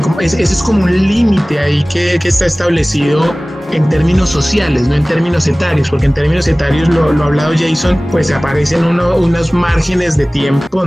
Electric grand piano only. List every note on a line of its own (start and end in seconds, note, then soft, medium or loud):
0.00 0.40 D#3 medium
0.00 0.40 F#3 medium
0.00 0.40 G#3 medium
0.00 0.40 C#4 medium
0.00 0.41 F4 medium
0.43 2.94 D#3 medium
0.43 2.94 F#3 medium
0.43 2.94 G#3 medium
0.43 2.95 C#4 medium
0.43 2.95 F4 loud
3.00 3.63 D#3 loud
3.00 3.63 F#3 medium
3.00 3.63 G#3 medium
3.00 3.63 C#4 medium
3.00 3.64 F4 loud
3.67 4.09 D#3 medium
3.67 4.09 F#3 medium
3.67 4.09 G#3 medium
3.67 4.09 C#4 medium
3.67 4.10 F4 medium
4.13 6.63 C#3 medium
4.13 6.64 F3 medium
4.13 6.64 G#3 medium
4.13 6.65 B3 medium
4.13 6.65 F4 loud
6.69 7.32 C#3 loud
6.69 7.32 F3 medium
6.69 7.33 G#3 medium
6.69 7.33 B3 medium
6.69 7.33 F4 loud
7.36 7.78 C#3 medium
7.36 7.78 F3 medium
7.36 7.78 G#3 medium
7.36 7.79 B3 medium
7.36 7.79 F4 loud
7.82 10.33 C#3 medium
7.82 10.33 F#3 medium
7.82 10.33 G#3 medium
7.82 10.34 A#3 medium
7.82 10.34 F4 loud
10.39 10.67 C#3 loud
10.39 10.67 F#3 medium
10.39 10.67 G#3 medium
10.39 10.67 A#3 medium
10.39 10.67 F4 loud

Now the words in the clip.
como, ese, es como un límite ahí que, que, está establecido en términos sociales, no en términos etarios, porque en términos etarios, lo, lo ha hablado Jason, pues aparecen uno, unos márgenes de tiempo,